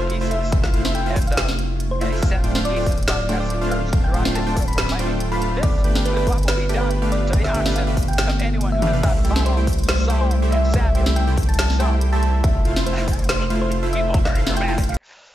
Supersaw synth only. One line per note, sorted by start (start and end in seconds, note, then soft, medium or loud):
0.00 0.18 A3 medium
0.00 0.18 E4 medium
0.00 0.18 F4 medium
0.00 0.18 C5 medium
0.00 0.18 F5 loud
0.21 0.50 A3 medium
0.21 0.50 E4 medium
0.21 0.50 F4 medium
0.21 0.50 C5 medium
0.21 0.50 E5 loud
0.52 0.69 A3 loud
0.52 0.69 E4 medium
0.52 0.69 F4 medium
0.52 0.69 C5 medium
0.52 0.69 E5 loud
0.74 0.82 A3 loud
0.74 0.82 E4 medium
0.74 0.82 F4 medium
0.74 0.82 C5 medium
0.74 0.82 F5 loud
0.85 1.03 A3 medium
0.85 1.03 E4 medium
0.85 1.03 F4 medium
0.85 1.03 C5 medium
0.85 1.03 E5 medium
1.06 1.16 A3 medium
1.06 1.16 E4 medium
1.06 1.16 F4 medium
1.06 1.16 C5 medium
1.06 1.16 F5 medium
2.01 2.10 A3 loud
2.01 2.10 E4 medium
2.01 2.10 F4 medium
2.01 2.10 C5 medium
2.01 2.10 E5 loud
2.13 2.20 A3 medium
2.13 2.20 E4 medium
2.13 2.20 F4 medium
2.13 2.20 C5 medium
2.13 2.20 E5 medium
2.23 2.39 A3 loud
2.23 2.39 D4 medium
2.23 2.39 F4 medium
2.23 2.39 C5 medium
2.23 2.39 F5 loud
2.44 2.52 A3 loud
2.44 2.52 D4 medium
2.44 2.52 F4 medium
2.44 2.52 C5 medium
2.44 2.52 G5 loud
2.55 2.74 A3 medium
2.55 2.74 D4 medium
2.55 2.74 F4 medium
2.55 2.74 C5 medium
2.55 2.74 F5 medium
2.76 2.86 A3 medium
2.76 2.86 D4 medium
2.76 2.86 F4 medium
2.76 2.86 C5 medium
2.76 2.86 G5 medium
3.29 3.59 A3 medium
3.29 3.59 D4 medium
3.29 3.59 F4 medium
3.29 3.59 C5 medium
3.29 3.59 G5 loud
3.61 3.90 A3 medium
3.61 3.90 D4 medium
3.61 3.90 F4 medium
3.61 3.90 C5 medium
3.61 3.90 F5 loud
3.93 4.09 A3 loud
3.93 4.09 D4 medium
3.93 4.09 F4 medium
3.93 4.09 C5 medium
3.93 4.09 F5 loud
4.14 4.23 A3 loud
4.14 4.23 D4 medium
4.14 4.23 F4 medium
4.14 4.23 C5 medium
4.14 4.23 G5 loud
4.25 4.44 A3 medium
4.25 4.44 D4 medium
4.25 4.44 F4 medium
4.25 4.44 C5 medium
4.25 4.44 F5 medium
4.47 4.56 A3 medium
4.47 4.56 D4 medium
4.47 4.56 F4 medium
4.47 4.56 C5 medium
4.47 4.56 G5 medium
4.99 5.29 A3 medium
4.99 5.29 D4 medium
4.99 5.29 F4 medium
4.99 5.29 C5 medium
4.99 5.29 G5 loud
5.32 5.61 A3 medium
5.32 5.61 D4 medium
5.32 5.61 F4 medium
5.32 5.61 C5 medium
5.32 5.61 F5 loud
5.63 5.79 A3 loud
5.63 5.79 D4 medium
5.63 5.79 G4 medium
5.63 5.79 B4 medium
5.63 5.79 F5 loud
5.84 5.93 A3 medium
5.84 5.93 D4 medium
5.84 5.93 G4 medium
5.84 5.93 B4 medium
5.84 5.93 G5 loud
5.95 6.14 A3 medium
5.95 6.14 D4 medium
5.95 6.14 G4 medium
5.95 6.14 B4 medium
5.95 6.14 F5 medium
6.17 6.26 A3 medium
6.17 6.26 D4 medium
6.17 6.26 G4 medium
6.17 6.26 B4 medium
6.17 6.26 G5 medium
6.69 6.99 A3 medium
6.69 6.99 D4 medium
6.69 6.99 G4 medium
6.69 6.99 B4 medium
6.69 6.99 G5 loud
7.02 7.31 A3 medium
7.02 7.31 D4 medium
7.02 7.31 G4 medium
7.02 7.31 B4 medium
7.02 7.31 F5 loud
7.33 7.50 A3 loud
7.33 7.50 D4 medium
7.33 7.50 G4 medium
7.33 7.50 B4 medium
7.33 7.50 F5 loud
7.54 7.63 A3 loud
7.54 7.63 D4 medium
7.54 7.63 G4 medium
7.54 7.63 B4 medium
7.54 7.63 G5 loud
7.66 7.84 A3 medium
7.66 7.84 D4 medium
7.66 7.84 G4 medium
7.66 7.84 B4 medium
7.66 7.84 F5 medium
7.87 7.96 A3 medium
7.87 7.97 D4 medium
7.87 7.97 G4 medium
7.87 7.96 B4 medium
7.87 7.96 G5 medium
8.82 8.91 A3 medium
8.82 8.91 D4 medium
8.82 8.91 G4 medium
8.82 8.91 B4 medium
8.82 8.91 F5 loud
8.93 9.01 A3 medium
8.93 9.01 D4 medium
8.93 9.01 G4 medium
8.93 9.01 B4 medium
8.93 9.01 F5 medium
9.03 9.20 A3 loud
9.03 9.20 E4 medium
9.03 9.20 G4 medium
9.03 9.20 E5 loud
9.25 9.33 A3 loud
9.25 9.33 E4 medium
9.25 9.33 G4 medium
9.25 9.33 C5 medium
9.25 9.33 G5 loud
9.36 9.55 A3 medium
9.36 9.55 E4 medium
9.36 9.55 G4 medium
9.36 9.55 C5 medium
9.36 9.55 E5 medium
9.57 9.67 A3 medium
9.57 9.67 E4 medium
9.57 9.67 G4 medium
9.57 9.67 C5 medium
9.57 9.67 G5 medium
10.10 10.40 A3 medium
10.10 10.40 E4 medium
10.10 10.40 G4 medium
10.10 10.40 C5 medium
10.10 10.40 G5 loud
10.42 10.71 A3 medium
10.42 10.71 E4 medium
10.42 10.71 G4 medium
10.42 10.71 C5 medium
10.42 10.71 E5 loud
10.74 10.90 A3 loud
10.74 10.90 E4 medium
10.74 10.90 G4 medium
10.74 10.90 C5 medium
10.74 10.90 E5 loud
10.95 11.03 A3 loud
10.95 11.04 E4 medium
10.95 11.03 G4 medium
10.95 11.04 C5 medium
10.95 11.04 G5 loud
11.06 11.25 A3 medium
11.06 11.25 E4 medium
11.06 11.25 G4 medium
11.06 11.25 C5 medium
11.06 11.25 E5 medium
11.27 11.37 A3 medium
11.27 11.37 E4 medium
11.27 11.37 G4 medium
11.27 11.37 C5 medium
11.27 11.37 G5 medium
11.80 12.10 A3 medium
11.80 12.10 E4 medium
11.80 12.10 G4 medium
11.80 12.10 C5 medium
11.80 12.10 G5 loud
12.13 12.41 A3 medium
12.13 12.41 E4 medium
12.13 12.41 G4 medium
12.13 12.41 C5 medium
12.13 12.41 E5 loud
12.44 12.60 A3 loud
12.44 12.60 E4 medium
12.44 12.60 F4 medium
12.44 12.60 C5 medium
12.44 12.60 E5 loud
12.65 12.74 A3 loud
12.65 12.74 E4 medium
12.65 12.74 F4 medium
12.65 12.74 C5 medium
12.65 12.74 F5 loud
12.76 12.95 A3 medium
12.76 12.95 E4 medium
12.76 12.95 F4 medium
12.76 12.95 C5 medium
12.76 12.95 E5 medium
12.98 13.07 A3 medium
12.98 13.07 E4 medium
12.98 13.07 F4 medium
12.98 13.07 C5 medium
12.98 13.07 F5 medium
13.50 13.80 A3 medium
13.50 13.80 E4 medium
13.50 13.80 F4 medium
13.50 13.80 C5 medium
13.50 13.80 F5 loud
13.83 14.12 A3 medium
13.83 14.12 E4 medium
13.83 14.12 F4 medium
13.83 14.12 C5 medium
13.83 14.12 E5 loud
14.14 14.30 A3 loud
14.14 14.30 E4 medium
14.14 14.30 F4 medium
14.14 14.30 C5 medium
14.14 14.30 E5 loud
14.35 14.44 A3 loud
14.35 14.44 E4 medium
14.35 14.44 F4 medium
14.35 14.44 C5 medium
14.35 14.44 F5 loud
14.47 14.65 A3 medium
14.47 14.65 E4 medium
14.47 14.65 F4 medium
14.47 14.65 C5 medium
14.47 14.65 E5 medium
14.68 14.77 A3 medium
14.68 14.77 E4 medium
14.68 14.77 F4 medium
14.68 14.77 C5 medium
14.68 14.77 F5 medium